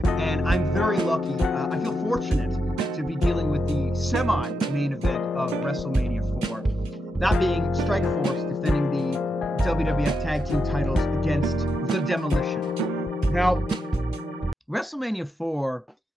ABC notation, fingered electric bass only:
X:1
M:4/4
L:1/16
Q:"Swing 16ths" 1/4=66
K:Bbmix
V:1 name="Fingered electric bass" clef=bass
F,,,4 z6 _G,,,2 z2 F,,,2- | F,,,4 z6 G,,,2 z A,,, z =E,,, | F,,,4 z6 G,,,2 =E,,,2 ^F,,,2 | F,,,4 z6 G,,,2 z B,,, z =E,,, |]